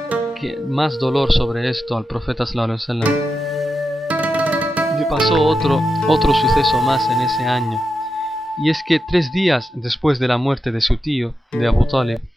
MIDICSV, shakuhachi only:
0, 0, Header, 1, 2, 480
1, 0, Start_track
1, 0, Tempo, 865801
1, 44, Time_signature, 4, 2, 24, 8
1, 1005, Tempo, 847458
1, 3405, Tempo, 872093
1, 4365, Tempo, 910470
1, 4845, Tempo, 963082
1, 5805, Tempo, 914634
1, 6611, End_track
2, 0, Start_track
2, 0, Title_t, "Shakuhachi"
2, 0, Program_c, 0, 77
2, 0, Note_on_c, 0, 74, 88
2, 53, Note_on_c, 0, 70, 76
2, 61, Note_off_c, 0, 74, 0
2, 1482, Note_off_c, 0, 70, 0
2, 1708, Note_on_c, 0, 74, 107
2, 2306, Note_on_c, 0, 76, 113
2, 2315, Note_off_c, 0, 74, 0
2, 2544, Note_off_c, 0, 76, 0
2, 2544, Note_on_c, 0, 74, 113
2, 2667, Note_off_c, 0, 74, 0
2, 2671, Note_on_c, 0, 76, 106
2, 2881, Note_on_c, 0, 82, 80
2, 2889, Note_off_c, 0, 76, 0
2, 2919, Note_on_c, 0, 81, 127
2, 2928, Note_off_c, 0, 82, 0
2, 5329, Note_off_c, 0, 81, 0
2, 6302, Note_on_c, 0, 74, 73
2, 6611, Note_off_c, 0, 74, 0
2, 6611, End_track
0, 0, End_of_file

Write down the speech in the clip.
que más dolor sobre esto al profeta sallallahu le pasó otro otro suceso más en ese año. Y es que tres días después de la muerte de su tío, de Abu Talib,